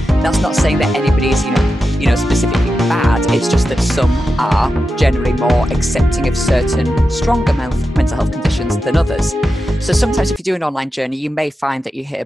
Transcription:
0.09 G#1 G#3 C4 D#4, kick, closed hi-hat
0.21 closed hi-hat
0.33 G#1, open hi-hat
0.46 C4 D#4, closed hi-hat
0.58 G#1, kick, snare, clap, closed hi-hat
0.71 G#3 F4, closed hi-hat
0.83 G#2, open hi-hat
0.95 C4 G#4, closed hi-hat
1.07 G#1, kick, closed hi-hat
1.20 C4 G#4, closed hi-hat
1.32 G#1, open hi-hat
1.44 C4 G#4, closed hi-hat
1.56 G#1, kick, snare, clap, closed hi-hat
1.69 closed hi-hat
1.81 G#1, open hi-hat
1.94 closed hi-hat
2.05 A#1 F3 A#3 D4 F4, kick, closed hi-hat
2.18 open hi-hat
2.30 A#1, open hi-hat
2.42 D4 F4, closed hi-hat
2.55 A#1, kick, snare, clap, closed hi-hat
2.67 A#3 G4, closed hi-hat
2.79 A#2, snare, open hi-hat
2.92 D4 A#4, closed hi-hat
3.04 A#2, kick, closed hi-hat
3.16 D4 A#4, closed hi-hat
3.28 A#2, open hi-hat
3.41 F4 G#4, closed hi-hat
3.53 A#1, kick, snare, closed hi-hat
3.66 snare, closed hi-hat
3.78 A#1, open hi-hat
3.90 snare
4.02 D#1 D#3 A#3 D#4 F4 G4, kick, closed hi-hat, crash
4.15 closed hi-hat
4.27 D#1, closed hi-hat
4.39 D#4, closed hi-hat
4.51 D#1, kick, snare, closed hi-hat
4.64 F4, closed hi-hat
4.76 D#2
4.89 G#4, closed hi-hat
5.01 D#1, kick, closed hi-hat
5.13 G#4, closed hi-hat
5.25 D#1, closed hi-hat
5.38 G#4, closed hi-hat
5.50 D#1, kick, snare, closed hi-hat
5.62 closed hi-hat
5.74 D#1, closed hi-hat
5.87 closed hi-hat
5.99 D#1 F4, kick, closed hi-hat
6.12 closed hi-hat
6.24 D#1, closed hi-hat
6.36 F4, closed hi-hat
6.48 D#1, kick, snare, closed hi-hat
6.61 G4, closed hi-hat
6.73 D#2
6.85 A#4, closed hi-hat
6.97 D#1, kick, closed hi-hat
7.10 A#4, closed hi-hat
7.22 D#1, closed hi-hat
7.34 A#4, closed hi-hat
7.47 D#2, kick, snare, closed hi-hat
7.59 closed hi-hat
7.71 D#1, closed hi-hat
7.84 closed hi-hat
7.96 G#1 C4 D#4 G#4, kick, closed hi-hat
8.08 closed hi-hat
8.20 G#1, closed hi-hat
8.33 D#4, closed hi-hat
8.45 G#1, kick, snare, closed hi-hat
8.57 F4, closed hi-hat
8.70 G#2
8.82 G#4, closed hi-hat
8.94 G#1, kick, closed hi-hat
9.06 G#4, closed hi-hat
9.19 G#1, closed hi-hat
9.31 G#4, closed hi-hat
9.43 G#1, kick, snare, closed hi-hat
9.56 closed hi-hat
9.68 G#1, closed hi-hat
9.80 closed hi-hat
9.92 G#1 G#4, kick, closed hi-hat
10.05 closed hi-hat
10.17 G#1, closed hi-hat
10.29 G#4, closed hi-hat

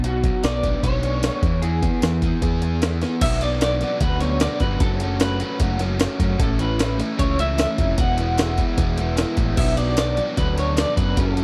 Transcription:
Already playing: B1
0.04 B2 F#4, closed hi-hat
0.24 F#3, kick, closed hi-hat
0.44 B1 B3 D5, snare, closed hi-hat, tambourine
0.63 D4, kick, closed hi-hat
0.83 B1 C#5, kick, closed hi-hat
1.03 D4, closed hi-hat
1.23 B3, snare, closed hi-hat, tambourine
1.43 E2 E3, kick, closed hi-hat
1.62 E3 G#4, closed hi-hat
1.83 B3, kick, closed hi-hat
2.02 E2 E3, snare, closed hi-hat, tambourine
2.22 B3, kick, closed hi-hat
2.42 E2 G#4, kick, closed hi-hat
2.62 B3, closed hi-hat
2.82 E3, snare, closed hi-hat, tambourine
3.02 B3, snare, closed hi-hat
3.21 B1 B2 F#3 B3 D4 F#4 E5, kick, closed hi-hat, crash
3.41 B2 F#3 B3 D4 F#4 D5, closed hi-hat
3.61 B2 F#3 B3 D4 F#4 D5, snare, clap, closed hi-hat, tambourine
3.81 B2 F#3 B3 D4 F#4, snare, closed hi-hat
4.00 D2 B2 F#3 B3 D4 F#4 B4, kick, closed hi-hat
4.21 B2 F#3 B3 D4 F#4 C#5, snare, closed hi-hat
4.40 B2 F#3 B3 D4 F#4 D5, snare, clap, closed hi-hat, tambourine
4.60 G1 B2 F#3 B3 D4 F#4 B4, kick, closed hi-hat
4.80 F#1 F#3 A3 C#4 F#4 A4, kick, closed hi-hat
5.00 F#3 A3 C#4 F#4, closed hi-hat
5.20 F#3 A3 C#4 F#4 B4, snare, clap, closed hi-hat, tambourine
5.40 F#3 A3 C#4 F#4, closed hi-hat
5.60 F#1 F#3 A3 C#4 F#4, kick, closed hi-hat
5.79 F#3 A3 C#4 F#4, snare, closed hi-hat
5.99 F#3 A3 C#4 F#4, snare, clap, closed hi-hat, tambourine
6.19 F#2 F#3 A3 C#4 F#4, kick, closed hi-hat
6.39 A1 A2 E3 A3 C#4 E4 A4, kick, closed hi-hat
6.59 A2 E3 A3 C#4 E4 B4, closed hi-hat
6.78 A2 E3 A3 C#4 E4, snare, clap, closed hi-hat, tambourine
6.98 A2 E3 A3 C#4 E4, snare, closed hi-hat
7.17 C#2 A2 E3 A3 C#4 E4 C#5, kick, closed hi-hat
7.38 A2 E3 A3 C#4 E4 E5, closed hi-hat
7.58 A2 E3 A3 C#4 E4, snare, clap, closed hi-hat, tambourine
7.78 F1 A2 E3 A3 C#4 E4, kick, closed hi-hat
7.98 E1 E3 G#3 B3 E4 F#5, kick, closed hi-hat
8.18 E3 G#3 B3 E4, closed hi-hat
8.38 E3 G#3 B3 E4, snare, clap, closed hi-hat, tambourine
8.58 E3 G#3 B3 E4, kick, closed hi-hat
8.77 E1 E3 G#3 B3 E4, kick, closed hi-hat
8.98 E3 G#3 B3 E4, closed hi-hat
9.17 E3 G#3 B3 E4, snare, clap, closed hi-hat, tambourine
9.37 A1 E3 G#3 B3 E4, kick, closed hi-hat
9.56 B1 B2 F#3 B3 D4 E5, kick, crash
9.77 B2 F#3 B3 D4 D5, closed hi-hat
9.97 B2 F#3 B3 D4 D5, snare, clap, closed hi-hat, tambourine
10.17 B2 F#3 B3 D4, closed hi-hat
10.36 D2 B2 F#3 B3 D4 B4, kick, closed hi-hat
10.57 B2 F#3 B3 D4 C#5, snare, closed hi-hat
10.77 B2 F#3 B3 D4 D5, snare, clap, closed hi-hat, tambourine
10.97 F#2 B2 F#3 B3 D4 B4, kick, closed hi-hat
11.16 F#1 F#2 C#3 F#3 A3 C#4 A4, kick, closed hi-hat
11.36 F#2 C#3 F#3 A3 C#4, closed hi-hat

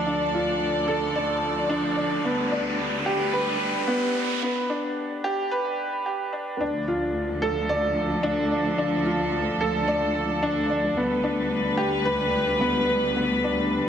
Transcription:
Already playing: D2 F3 D4 F4 A4 D5, riser
0.07 D4
0.34 F4
0.88 A4
1.16 D5
1.69 D4
1.97 D5
2.24 D2 G3 B3
2.52 D4
2.72 B4
3.06 G4
3.33 B4
3.88 B3
4.16 B4
4.42 B3
4.70 D4
5.24 G4
5.51 B4
6.06 G4
6.33 D4
6.60 D2 F3 D4
6.88 F4
7.33 A4
7.42 A4
7.69 D5
8.23 D4
8.51 D5
8.78 D4
9.05 F4
9.61 A4
9.88 D5
10.43 D4
10.70 D5
10.97 D2 G3 B3
11.07 B4
11.24 D4
11.77 G4
12.05 B4
12.61 B3
12.88 B4
13.16 B3
13.44 D4

